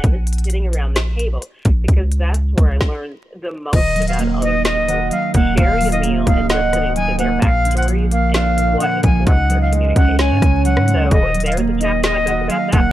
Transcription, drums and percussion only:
0.04 kick loud
0.04 closed hi-hat medium
0.27 closed hi-hat medium
0.33 closed hi-hat medium
0.38 closed hi-hat medium
0.44 closed hi-hat soft
0.50 closed hi-hat medium
0.73 closed hi-hat medium
0.96 snare loud
0.96 closed hi-hat medium
1.19 closed hi-hat medium
1.42 closed hi-hat medium
1.65 kick loud
1.65 closed hi-hat medium
1.88 kick loud
1.88 closed hi-hat medium
2.12 closed hi-hat medium
2.34 closed hi-hat medium
2.58 kick loud
2.58 closed hi-hat medium
2.81 kick loud
2.81 snare medium
3.73 kick loud
3.73 closed hi-hat medium
3.73 crash loud
3.96 closed hi-hat medium
4.02 closed hi-hat medium
4.08 closed hi-hat medium
4.13 closed hi-hat soft
4.19 closed hi-hat medium
4.42 closed hi-hat medium
4.65 snare loud
4.65 closed hi-hat medium
4.88 closed hi-hat medium
5.11 closed hi-hat medium
5.34 kick loud
5.34 closed hi-hat medium
5.57 kick loud
5.57 closed hi-hat medium
5.81 closed hi-hat medium
5.81 open hi-hat medium
5.92 closed hi-hat medium
6.04 closed hi-hat medium
6.27 kick loud
6.27 closed hi-hat medium
6.50 snare loud
6.50 closed hi-hat medium
6.73 cross-stick medium
6.73 closed hi-hat medium
6.96 closed hi-hat medium
7.19 closed hi-hat medium
7.42 kick loud
7.42 closed hi-hat medium
7.65 closed hi-hat medium
7.71 closed hi-hat medium
7.77 closed hi-hat medium
7.83 closed hi-hat soft
7.88 closed hi-hat medium
8.11 closed hi-hat medium
8.34 snare loud
8.34 closed hi-hat medium
8.58 closed hi-hat medium
8.80 closed hi-hat medium
9.03 kick loud
9.03 closed hi-hat medium
9.27 kick loud
9.27 closed hi-hat medium
9.50 closed hi-hat medium
9.73 closed hi-hat medium
9.96 kick loud
9.96 closed hi-hat medium
10.19 snare loud
10.19 closed hi-hat medium
10.42 kick loud
10.42 cross-stick medium
10.42 closed hi-hat medium
10.65 closed hi-hat medium
10.77 cross-stick loud
10.88 closed hi-hat medium
11.11 kick loud
11.11 closed hi-hat medium
11.35 closed hi-hat medium
11.40 closed hi-hat medium
11.46 closed hi-hat medium
11.52 closed hi-hat soft
11.57 closed hi-hat medium
11.81 closed hi-hat medium
12.03 snare loud
12.03 closed hi-hat medium
12.27 closed hi-hat medium
12.50 closed hi-hat medium
12.72 kick loud
12.72 closed hi-hat medium

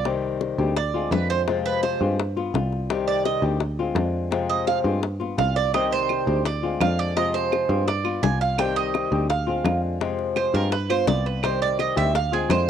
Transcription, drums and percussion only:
0.05 high bongo medium
0.41 high bongo medium
0.76 high bongo medium
1.12 high bongo medium
1.12 low bongo medium
1.48 high bongo medium
1.66 high bongo soft
1.83 high bongo medium
2.20 high bongo medium
2.37 high bongo soft
2.55 high bongo medium
2.55 low bongo medium
2.73 high bongo soft
2.90 high bongo medium
3.25 high bongo medium
3.60 high bongo medium
3.96 high bongo medium
3.96 low bongo medium
4.32 high bongo medium
4.50 high bongo soft
4.68 high bongo medium
5.03 high bongo medium
5.21 high bongo soft
5.39 high bongo medium
5.39 low bongo medium
5.56 high bongo soft
5.74 high bongo medium
5.74 claves medium
6.09 high bongo medium
6.09 claves medium
6.45 high bongo medium
6.81 high bongo medium
6.81 low bongo medium
6.81 claves medium
7.17 high bongo medium
7.35 high bongo soft
7.52 high bongo medium
7.52 claves medium
7.88 high bongo medium
8.05 high bongo soft
8.05 claves medium
8.24 high bongo medium
8.24 low bongo medium
8.41 high bongo soft
8.58 high bongo medium
8.58 claves medium
8.94 high bongo medium
8.94 claves medium
9.30 high bongo medium
9.65 high bongo medium
9.65 low bongo medium
9.65 claves medium
10.01 high bongo medium
10.19 high bongo soft
10.36 high bongo medium
10.36 claves medium
10.72 high bongo medium
10.90 high bongo soft
10.90 claves medium
11.08 high bongo medium
11.08 low bongo medium
11.26 high bongo soft
11.43 high bongo medium
11.43 claves medium
11.79 high bongo medium
11.79 claves medium
12.15 high bongo medium
12.50 high bongo medium
12.50 low bongo medium
12.50 claves medium

